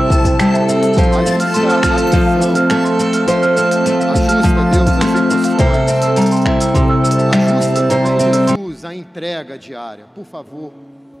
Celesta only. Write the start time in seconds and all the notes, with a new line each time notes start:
Already playing: E5 A#5 C6 E6
0.12 E6
0.26 C5
0.40 A5
0.54 E5
0.69 E5
0.82 E5
0.97 A5
1.12 C6
1.26 F5
1.40 F6
1.54 C6
1.69 F6
1.83 F6
1.98 F5
2.12 F5
2.27 F5
2.41 F5
2.56 F6
2.70 A5
2.84 C6
2.99 F5
3.14 F6
3.28 C6
3.42 F6
3.57 F6
3.71 F5
3.85 F5
4.00 F5
4.14 F5
4.29 F6
4.43 A5
4.57 C6
4.72 F5
4.87 F6
5.01 C6
5.14 F6
5.29 F6
5.45 F5
5.59 E5
5.74 E5
5.88 E5
6.03 E6
6.17 A#5
6.32 C6
6.47 E5
6.61 E6
6.75 C6
6.89 E6
7.04 E6
7.18 E5
7.32 E5
7.46 E5
7.61 E5
7.75 E6
7.90 A#5
8.05 C6
8.19 E5
8.33 E6
8.47 C6